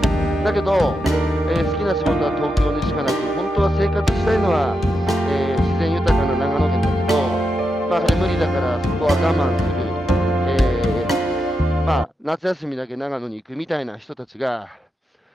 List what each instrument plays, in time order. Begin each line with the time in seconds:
0.03 fingered electric bass D#2, grand piano D#3 D4 D#4 G4, ambient pad A#4 D5 G5 D6, kick, floor tom
0.80 floor tom
1.04 fingered electric bass D#2, grand piano D4 D#4 A4, cross-stick
1.12 grand piano A#4
1.56 floor tom
2.06 grand piano D4 D#4 F4, floor tom
2.57 kick
2.82 floor tom
3.07 grand piano D4 D#4 G4, cross-stick
3.58 fingered electric bass D#2
4.07 fingered electric bass F2, grand piano A3 F4 G4, ambient pad A4 F5 C6, kick, floor tom
4.83 fingered electric bass F2, floor tom
5.07 grand piano A3 F4 G4, cross-stick
5.57 fingered electric bass F2, grand piano G5, floor tom
6.07 grand piano A3 F4 G4 A5, kick, floor tom
6.33 grand piano G5
6.58 fingered electric bass F2, grand piano F5
6.83 grand piano G5, floor tom
7.08 grand piano A3 F4 A4 D5, cross-stick
7.33 grand piano C5
7.59 grand piano D5
8.08 fingered electric bass F2, grand piano C4 D4 F4, ambient pad D5 F5, kick, floor tom
8.84 floor tom
9.08 fingered electric bass F2, grand piano C4 D4 E4, cross-stick
9.16 grand piano F4
9.59 floor tom
10.08 fingered electric bass F2, grand piano C4 D4 F4, floor tom
10.59 kick
10.84 floor tom
11.09 grand piano C4 D4 F4, cross-stick
11.59 fingered electric bass D#2